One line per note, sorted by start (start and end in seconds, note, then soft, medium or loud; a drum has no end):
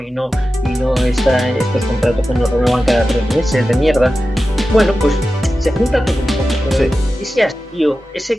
0.33 0.63 G1 medium
0.33 1.80 G3 medium
0.33 0.44 G3 medium
0.33 0.40 F#4 medium
0.33 1.80 F#4 medium
0.33 0.59 F#4 medium
0.33 0.44 G4 medium
0.33 0.44 A4 medium
0.33 1.80 B4 medium
0.33 0.44 B4 medium
0.33 0.44 F#5 medium
0.33 0.59 F#5 loud
0.33 kick loud
0.33 closed hi-hat medium
0.54 0.62 G4 loud
0.54 closed hi-hat medium
0.65 0.94 G1 loud
0.65 0.82 G3 medium
0.65 0.82 G4 medium
0.65 0.91 G4 medium
0.65 0.82 A4 medium
0.65 0.75 B4 medium
0.65 0.82 B4 medium
0.65 0.82 F#5 medium
0.65 0.91 G5 medium
0.65 kick medium
0.75 closed hi-hat medium
0.87 0.93 D5 medium
0.96 1.31 G1 loud
0.96 1.26 G3 medium
0.96 1.04 F#4 medium
0.96 1.27 G4 medium
0.96 1.27 A4 medium
0.96 1.27 B4 medium
0.96 1.27 F#5 medium
0.96 kick loud
0.96 snare medium
0.96 open hi-hat medium
1.18 1.26 G4 loud
1.18 1.53 A4 medium
1.18 1.53 A5 loud
1.18 snare loud
1.18 closed hi-hat medium
1.29 1.58 G2 loud
1.29 1.58 G3 medium
1.29 1.58 G4 medium
1.29 1.58 A4 medium
1.29 1.39 B4 medium
1.29 1.58 B4 medium
1.29 1.58 F#5 medium
1.39 snare medium
1.39 closed hi-hat medium
1.51 1.57 D5 medium
1.60 1.83 G2 loud
1.60 1.79 G3 loud
1.60 1.68 F#4 medium
1.60 1.79 G4 medium
1.60 1.79 A4 medium
1.60 1.95 B4 medium
1.60 1.79 B4 medium
1.60 1.79 F#5 loud
1.60 1.95 B5 loud
1.60 closed hi-hat medium
1.81 2.01 A1 loud
1.81 3.71 A3 medium
1.81 1.99 A3 medium
1.81 3.71 C4 medium
1.81 3.71 G4 medium
1.81 1.89 G4 loud
1.81 1.99 A4 medium
1.81 1.99 B4 medium
1.81 1.99 C5 medium
1.81 1.99 G5 loud
1.81 closed hi-hat medium
1.93 2.02 A4 medium
2.03 2.33 A1 medium
2.03 2.15 A3 medium
2.03 2.29 E4 medium
2.03 2.15 A4 medium
2.03 2.15 B4 medium
2.03 2.15 C5 medium
2.03 2.29 E5 loud
2.03 2.15 G5 medium
2.03 kick loud
2.03 closed hi-hat medium
2.14 2.21 C5 medium
2.24 2.32 E4 medium
2.24 closed hi-hat medium
2.36 2.65 A1 loud
2.36 2.53 A3 medium
2.36 2.61 F#4 medium
2.36 2.53 A4 medium
2.36 2.53 B4 medium
2.36 2.53 C5 medium
2.36 2.61 F#5 medium
2.36 2.53 G5 medium
2.36 kick medium
2.45 2.53 G4 loud
2.45 closed hi-hat medium
2.57 2.66 A4 medium
2.67 2.97 A1 loud
2.67 2.97 A3 medium
2.67 2.97 A4 medium
2.67 2.97 B4 medium
2.67 2.97 C5 medium
2.67 2.97 G5 medium
2.67 kick loud
2.67 snare medium
2.67 open hi-hat medium
2.78 2.85 C5 medium
2.88 2.96 E4 medium
2.88 3.23 G4 medium
2.88 3.23 G5 medium
2.88 snare loud
2.88 closed hi-hat medium
2.99 3.29 A1 loud
2.99 3.28 A3 medium
2.99 3.28 A4 medium
2.99 3.28 B4 medium
2.99 3.28 C5 medium
2.99 3.28 G5 medium
3.09 3.17 G4 loud
3.09 snare medium
3.09 closed hi-hat medium
3.21 3.30 A4 medium
3.30 3.50 A1 loud
3.30 3.49 A3 loud
3.30 3.65 A4 medium
3.30 3.50 A4 medium
3.30 3.49 B4 medium
3.30 3.49 C5 medium
3.30 3.49 G5 loud
3.30 3.65 A5 loud
3.30 kick loud
3.30 snare medium
3.30 closed hi-hat medium
3.42 3.49 C5 medium
3.52 3.75 A2 loud
3.52 3.70 A3 medium
3.52 3.60 E4 medium
3.52 3.70 A4 medium
3.52 3.70 B4 medium
3.52 3.70 C5 medium
3.52 3.70 G5 loud
3.52 closed hi-hat medium
3.72 4.03 G1 loud
3.72 3.88 G3 medium
3.72 5.42 G3 medium
3.72 3.85 G3 medium
3.72 3.88 D4 medium
3.72 3.88 F#4 medium
3.72 5.42 F#4 medium
3.72 3.99 F#4 medium
3.72 3.81 G4 loud
3.72 3.85 G4 medium
3.72 3.85 A4 medium
3.72 3.88 A4 medium
3.72 5.42 B4 medium
3.72 3.85 B4 medium
3.72 3.89 B4 loud
3.72 3.99 F#5 loud
3.72 3.85 F#5 medium
3.72 kick loud
3.72 closed hi-hat medium
3.85 3.94 B4 medium
3.94 closed hi-hat medium
4.05 4.35 G1 loud
4.05 4.45 G3 loud
4.05 4.23 G3 medium
4.05 4.45 D4 medium
4.05 4.46 F#4 medium
4.05 4.31 G4 medium
4.05 4.23 G4 medium
4.05 4.23 A4 medium
4.05 4.46 A4 medium
4.05 4.23 B4 medium
4.05 4.46 B4 loud
4.05 4.12 D5 medium
4.05 4.23 F#5 medium
4.05 4.31 G5 medium
4.05 kick medium
4.16 4.23 F#4 medium
4.16 closed hi-hat medium
4.37 4.67 G1 loud
4.37 4.67 G3 medium
4.37 4.45 G4 loud
4.37 4.67 G4 medium
4.37 4.67 A4 medium
4.37 4.67 B4 medium
4.37 4.67 F#5 medium
4.37 kick loud
4.37 snare medium
4.37 open hi-hat medium
4.47 4.62 G3 medium
4.47 4.62 D4 medium
4.47 4.62 F#4 medium
4.47 4.63 A4 medium
4.47 4.58 B4 medium
4.47 4.63 B4 loud
4.58 4.93 A4 medium
4.58 4.93 A5 loud
4.58 snare loud
4.58 closed hi-hat medium
4.70 4.99 G1 loud
4.70 4.98 G3 medium
4.70 4.98 G4 medium
4.70 4.98 A4 medium
4.70 4.98 B4 medium
4.70 4.76 D5 medium
4.70 4.98 F#5 medium
4.78 5.09 G3 medium
4.78 5.09 D4 medium
4.78 5.09 F#4 medium
4.78 4.87 F#4 medium
4.78 5.10 A4 medium
4.78 5.10 B4 medium
4.78 snare medium
4.78 closed hi-hat medium
5.01 5.20 G1 loud
5.01 5.20 G3 loud
5.01 5.08 G4 loud
5.01 5.20 G4 medium
5.01 5.20 A4 medium
5.01 5.36 B4 medium
5.01 5.20 B4 medium
5.01 5.20 F#5 loud
5.01 5.36 B5 loud
5.01 closed hi-hat medium
5.11 5.20 G3 medium
5.11 5.20 D4 medium
5.11 5.21 F#4 medium
5.11 5.21 A4 medium
5.11 5.22 B4 medium
5.11 5.21 B4 loud
5.22 5.41 G2 loud
5.22 5.40 G3 medium
5.22 5.40 G4 medium
5.22 5.40 A4 medium
5.22 5.40 B4 medium
5.22 5.40 F#5 loud
5.22 closed hi-hat medium
5.34 5.40 D5 medium
5.42 5.74 C2 loud
5.42 5.58 C3 medium
5.42 6.91 C3 medium
5.42 5.58 C4 medium
5.42 5.55 C4 medium
5.42 5.58 D4 medium
5.42 5.51 E4 medium
5.42 5.69 E4 medium
5.42 6.91 E4 medium
5.42 5.59 E4 medium
5.42 5.55 G4 medium
5.42 5.55 B4 medium
5.42 6.91 B4 medium
5.42 5.59 B4 loud
5.42 5.55 D5 medium
5.42 5.69 E5 loud
5.42 5.55 E5 medium
5.42 kick loud
5.42 closed hi-hat medium
5.65 5.72 G4 loud
5.65 closed hi-hat medium
5.75 6.05 C2 loud
5.75 6.15 C3 loud
5.75 6.16 C4 medium
5.75 5.93 C4 medium
5.75 6.16 D4 medium
5.75 6.16 E4 medium
5.75 6.01 G4 medium
5.75 5.93 G4 medium
5.75 5.93 B4 medium
5.75 5.85 B4 medium
5.75 6.16 B4 loud
5.75 5.93 D5 medium
5.75 5.93 E5 medium
5.75 6.01 G5 loud
5.75 kick medium
5.86 closed hi-hat medium
5.97 6.04 C5 medium
6.07 6.38 C2 loud
6.07 6.37 C4 medium
6.07 6.15 E4 medium
6.07 6.37 G4 medium
6.07 6.37 B4 medium
6.07 6.37 D5 medium
6.07 6.37 E5 medium
6.07 kick loud
6.07 snare medium
6.07 open hi-hat medium
6.18 6.32 C3 medium
6.18 6.32 C4 medium
6.18 6.33 D4 medium
6.18 6.33 E4 medium
6.18 6.33 B4 loud
6.28 6.63 D4 medium
6.28 6.36 G4 loud
6.28 6.63 D5 loud
6.28 snare loud
6.28 closed hi-hat medium
6.40 6.69 C2 loud
6.40 6.69 C4 medium
6.40 6.69 G4 medium
6.40 6.49 B4 medium
6.40 6.69 B4 medium
6.40 6.69 D5 medium
6.40 6.69 E5 medium
6.50 snare medium
6.50 closed hi-hat medium
6.60 6.89 C3 medium
6.60 6.90 C4 medium
6.60 6.90 D4 medium
6.60 6.90 E4 medium
6.60 6.90 B4 medium
6.60 6.68 C5 medium
6.71 6.90 C2 loud
6.71 6.90 C4 loud
6.71 6.92 C4 medium
6.71 6.79 E4 medium
6.71 6.90 G4 medium
6.71 6.90 B4 medium
6.71 6.92 C5 loud
6.71 6.90 D5 medium
6.71 6.90 E5 loud
6.71 kick loud
6.71 snare medium
6.71 closed hi-hat medium
6.89 7.12 G1 loud
6.89 7.07 G3 medium
6.89 7.08 G3 medium
6.89 7.08 D4 medium
6.89 7.08 F#4 medium
6.89 7.12 F#4 medium
6.89 7.08 G4 medium
6.89 7.08 A4 medium
6.89 7.08 B4 medium
6.89 7.08 F#5 medium
6.89 kick loud
6.89 crash medium
6.94 7.09 A4 medium
6.94 7.10 B4 loud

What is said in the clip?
y no y no está estos contratos que nos renuevan cada tres meses de mierda. Bueno, pues se junta todo un poco, pero ese hastío, ese